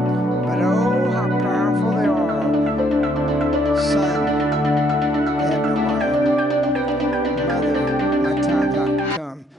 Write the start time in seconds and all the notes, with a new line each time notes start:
Already playing: B2 F#3 D4
0.06 B2 A3 D4 F#4 B4 F#5, closed hi-hat, tambourine
0.19 tambourine
0.31 tambourine
0.43 closed hi-hat, tambourine
0.55 closed hi-hat, tambourine
0.69 tambourine
0.81 tambourine
0.93 closed hi-hat, tambourine
1.05 closed hi-hat, tambourine
1.18 tambourine
1.30 B2 A3 D4 F#4 B4 F#5, tambourine
1.43 closed hi-hat, tambourine
1.55 closed hi-hat, tambourine
1.68 tambourine
1.80 tambourine
1.92 closed hi-hat, tambourine
2.04 D2 D3 A3 D4 E4 A4 D5 E5, closed hi-hat, tambourine
2.17 D4, tambourine
2.29 E5, tambourine
2.42 D4, closed hi-hat, tambourine
2.54 D4, closed hi-hat, tambourine
2.66 E5, tambourine
2.78 D4 C5, tambourine
2.91 D4, closed hi-hat, tambourine
3.03 E5, closed hi-hat, tambourine
3.16 D4, tambourine
3.28 D4, tambourine
3.41 E5, closed hi-hat, tambourine
3.53 D4 D5, closed hi-hat, tambourine
3.65 D4, tambourine
3.78 D3 A3 D4 E4 D5 E5, tambourine
3.90 D4, closed hi-hat, tambourine
4.02 D3 A3 D4 E4 D5 E5 F#5, closed hi-hat, tambourine
4.15 E5, tambourine
4.27 D4, tambourine
4.40 D4, closed hi-hat, tambourine
4.52 E5, closed hi-hat, tambourine
4.65 D4, tambourine
4.77 D4, tambourine
4.90 E5, closed hi-hat, tambourine
5.02 D4, closed hi-hat, tambourine
5.14 D4, tambourine
5.26 E5, tambourine
5.39 D4, closed hi-hat, tambourine
5.51 D4, closed hi-hat, tambourine
5.64 E5, tambourine
5.76 A3 D4 E4 D5 E5, tambourine
5.89 D4, closed hi-hat, tambourine
6.01 C2 C3 C4 D4 G4 D5 G5, closed hi-hat, tambourine
6.14 D4, tambourine
6.26 D4, tambourine
6.38 G5, closed hi-hat, tambourine
6.50 D4, closed hi-hat, tambourine
6.63 D4, tambourine
6.75 B4 G5, tambourine
6.88 D4, closed hi-hat, tambourine
7.00 D4, closed hi-hat, tambourine
7.13 G5, tambourine
7.25 D4, tambourine
7.38 D4, closed hi-hat, tambourine
7.50 A4 G5, closed hi-hat, tambourine
7.62 D4, tambourine
7.74 C3 C4 D4 G4 D5 G5, tambourine
7.87 G5, closed hi-hat, tambourine
7.99 C3 C4 D4 G4 D5 G5, closed hi-hat, tambourine
8.12 D4, tambourine
8.24 G5, tambourine
8.37 D4, closed hi-hat, tambourine
8.49 D4, closed hi-hat, tambourine
8.62 G5, tambourine
8.74 D4, tambourine
8.86 D4, closed hi-hat, tambourine
8.98 G5, closed hi-hat, tambourine, reverse cymbal
9.11 D4